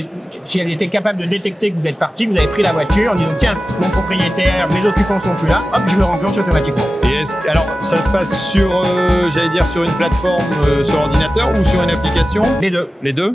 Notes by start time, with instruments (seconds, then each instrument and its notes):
0.31 closed hi-hat
0.84 closed hi-hat
1.36 closed hi-hat
1.87 closed hi-hat
2.38 steel-string acoustic guitar E3 G#3 C#4, clean electric guitar G#4, kick, muted conga, shekere
2.63 steel-string acoustic guitar E3 G#3 C#4, clean electric guitar A4, snare, low agogo, shekere
2.80 shekere
2.90 clean electric guitar B4, kick, snare, high conga, low agogo, shekere
3.15 steel-string acoustic guitar E3 C#4, clean electric guitar A4, shekere
3.30 clean electric guitar C#5
3.42 steel-string acoustic guitar E3 A3, muted steel-string acoustic guitar stroke, kick, snare, muted conga, low agogo, shekere
3.55 clean electric guitar B4
3.67 steel-string acoustic guitar E3 A3 C#4, muted conga, high conga, shekere
3.80 steel-string acoustic guitar A3 C#4, clean electric guitar A4, snare, low agogo
3.93 clean electric guitar B4, kick, high conga, shekere
4.08 steel-string acoustic guitar A3
4.18 steel-string acoustic guitar E3 A3 C#4, clean electric guitar C#5, snare, muted conga, low agogo, shekere
4.34 shekere
4.45 steel-string acoustic guitar E3 G#3 C#4, clean electric guitar C#5, kick, muted conga, shekere
4.59 clean electric guitar B4, snare
4.70 steel-string acoustic guitar E3 G#3 C#4, snare, low agogo, shekere
4.85 clean electric guitar A4, shekere
4.97 kick, snare, high conga, low agogo, shekere
5.11 clean electric guitar B4
5.23 steel-string acoustic guitar E3 G#3 C#4, clean electric guitar A4, shekere
5.36 snare
5.48 steel-string acoustic guitar F#3 B3 D4, clean electric guitar B4, kick, snare, low agogo, shekere
5.73 steel-string acoustic guitar F#3 B3 D4, clean electric guitar A4, muted conga, high conga, shekere
5.87 steel-string acoustic guitar D4, clean electric guitar B4, snare, low agogo
6.00 kick, shekere
6.13 steel-string acoustic guitar D4, clean electric guitar C#5, muted steel-string acoustic guitar stroke
6.25 steel-string acoustic guitar F#3 B3 D4, muted conga, high conga, low agogo, shekere
6.39 clean electric guitar B4, shekere
6.51 steel-string acoustic guitar E3 G#3 C#4, clean electric guitar G#4, kick, muted conga, shekere
6.76 steel-string acoustic guitar E3 C#4, clean electric guitar G#4, muted steel-string acoustic guitar stroke, snare, low agogo, shekere
6.92 shekere
7.03 clean electric guitar B4, kick, snare, high conga, low agogo, shekere
7.28 steel-string acoustic guitar E3 G#3 C#4, clean electric guitar A4
7.42 clean electric guitar C#5
7.54 steel-string acoustic guitar A3 C#4, muted steel-string acoustic guitar stroke, kick, snare, muted conga, low agogo, shekere
7.68 clean electric guitar B4
7.80 steel-string acoustic guitar E3 A3 C#4, muted conga, high conga
7.93 steel-string acoustic guitar C#4, clean electric guitar A4, snare, low agogo
7.97 steel-string acoustic guitar A3
8.05 clean electric guitar B4, kick, high conga, shekere
8.20 steel-string acoustic guitar A3 C#4, snare
8.31 steel-string acoustic guitar E3 A3 C#4, clean electric guitar C#5, snare, low agogo, shekere
8.46 shekere
8.57 steel-string acoustic guitar E3 G#3 C#4, clean electric guitar C#5, kick, muted conga, shekere
8.71 clean electric guitar B4
8.83 steel-string acoustic guitar E3 G#3 C#4, snare, low agogo, shekere
8.97 clean electric guitar A4, shekere
9.09 kick, snare, high conga, low agogo, shekere
9.23 clean electric guitar B4
9.35 steel-string acoustic guitar E3 G#3 C#4, clean electric guitar A4, shekere
9.60 steel-string acoustic guitar F#3 B3 D4, clean electric guitar B4, kick, snare, low agogo, shekere
9.86 steel-string acoustic guitar F#3 B3 D4, clean electric guitar A4, snare, muted conga, high conga, shekere
9.99 steel-string acoustic guitar B3 D4, clean electric guitar B4, snare, low agogo, shekere
10.12 kick, snare, shekere
10.25 steel-string acoustic guitar B3 D4, clean electric guitar C#5
10.38 steel-string acoustic guitar F#3 B3 D4, snare, muted conga, high conga, low agogo, shekere
10.51 clean electric guitar B4, snare, shekere
10.63 fingered electric bass A1, steel-string acoustic guitar E3 G#3 C#4, clean electric guitar G#4, kick, muted conga, shekere
10.88 steel-string acoustic guitar E3 G#3 C#4, clean electric guitar A4, snare, low agogo, shekere
11.02 fingered electric bass A1, steel-string acoustic guitar G#3 C#4
11.14 clean electric guitar B4, kick, snare, muted conga, high conga, low agogo, shekere
11.29 fingered electric bass C#2
11.40 steel-string acoustic guitar E3 G#3 C#4, clean electric guitar A4, shekere
11.54 clean electric guitar C#5, snare
11.66 fingered electric bass F#1, steel-string acoustic guitar E3 A3 C#4, kick, snare, low agogo, shekere
11.79 steel-string acoustic guitar A3 C#4, clean electric guitar B4, shekere
11.91 fingered electric bass C#2, snare, muted conga, high conga, shekere
12.04 steel-string acoustic guitar A3 C#4, clean electric guitar A4, snare, low agogo
12.16 clean electric guitar B4, kick, high conga, shekere
12.32 fingered electric bass F#2, shekere
12.42 fingered electric bass F#1, steel-string acoustic guitar E3 A3 C#4, clean electric guitar C#5, snare, low agogo, shekere